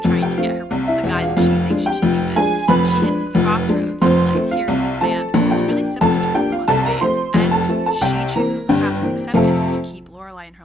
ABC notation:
X:1
M:2/4
L:1/16
Q:1/4=90
K:F
V:1 name="Honky-tonk piano"
[Aa] [Gg] [Ff]3 [Ee]2 [Ff] | [Ff]3 [Gg]3 [_A_a]2 | [_c_c']8 | [cc']3 [Ff]3 [Aa]2- |
[Aa] [Gg]3 [Aa]2 [Gg] [Ff] | [Aa] [Bb] [cc']3 [Aa]2 [Aa] | [Gg]2 [Bb]2 [Gg]4 | [F,,C,A,CFAf]2 z6 |]
V:2 name="Honky-tonk piano" clef=bass
[F,,,F,,]2 [F,A,C]2 [C,,C,]2 [E,,,E,,]2 | [F,,,F,,]2 [F,_A,D]2 [F,,,F,,]2 [F,A,D]2 | [F,,,F,,]2 [F,_A,D]2 [F,,,F,,]2 [F,A,D]2 | [F,,,F,,]2 [F,A,C]2 [C,,C,]2 [F,A,C]2 |
[B,,,B,,]2 [F,B,D]2 [F,,,F,,]2 [F,B,D]2 | [C,,C,]2 [F,A,C]2 [F,,,F,,]2 [F,A,C]2 | [C,,C,]2 [E,B,C]2 [G,,,G,,]2 [E,B,C]2 | z8 |]